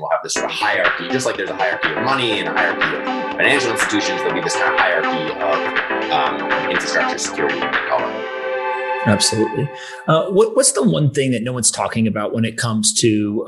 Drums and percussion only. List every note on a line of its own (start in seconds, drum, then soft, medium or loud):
0.36 kick loud
0.36 closed hi-hat medium
0.49 closed hi-hat medium
0.61 open hi-hat loud
0.74 closed hi-hat soft
0.85 kick loud
0.85 clap loud
0.85 closed hi-hat medium
0.98 closed hi-hat soft
1.10 open hi-hat medium
1.35 kick loud
1.35 closed hi-hat medium
1.47 closed hi-hat soft
1.59 open hi-hat loud
1.72 closed hi-hat soft
1.84 kick loud
1.84 clap loud
1.84 closed hi-hat medium
2.08 open hi-hat medium
2.21 closed hi-hat medium
2.33 kick loud
2.33 closed hi-hat medium
2.46 closed hi-hat medium
2.58 clap medium
2.58 open hi-hat loud
2.70 closed hi-hat soft
2.82 kick loud
2.82 clap loud
2.82 closed hi-hat medium
2.95 closed hi-hat soft
3.07 open hi-hat medium
3.31 kick loud
3.31 closed hi-hat medium
3.44 closed hi-hat soft
3.56 open hi-hat loud
3.69 closed hi-hat soft
3.81 kick loud
3.81 clap loud
3.81 closed hi-hat medium
4.05 open hi-hat loud
4.18 closed hi-hat medium
4.30 kick loud
4.30 closed hi-hat medium
4.42 closed hi-hat medium
4.54 open hi-hat loud
4.67 closed hi-hat soft
4.79 kick loud
4.79 clap loud
4.79 closed hi-hat medium
4.92 closed hi-hat soft
5.03 open hi-hat loud
5.28 kick loud
5.28 closed hi-hat medium
5.41 closed hi-hat soft
5.53 open hi-hat loud
5.65 closed hi-hat soft
5.77 kick loud
5.77 clap loud
5.77 closed hi-hat medium
6.02 open hi-hat medium
6.15 closed hi-hat soft
6.26 kick loud
6.26 closed hi-hat medium
6.39 closed hi-hat soft
6.51 clap medium
6.51 open hi-hat loud
6.64 closed hi-hat soft
6.76 kick loud
6.76 clap loud
6.76 closed hi-hat medium
6.88 closed hi-hat soft
7.00 open hi-hat loud
7.13 kick medium
7.25 kick loud
7.25 closed hi-hat medium
7.38 closed hi-hat soft
7.49 open hi-hat loud
7.62 closed hi-hat soft
7.74 kick loud
7.74 clap loud
7.74 closed hi-hat medium
7.99 kick loud
7.99 crash medium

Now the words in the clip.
We'll have this sort of hierarchy, just like there's a hierarchy of money and a hierarchy of financial institutions. There'll be this kind of hierarchy of, um, of infrastructure security, we could call it. Absolutely. Uh, what, what's the one thing that no one's talking about when it comes to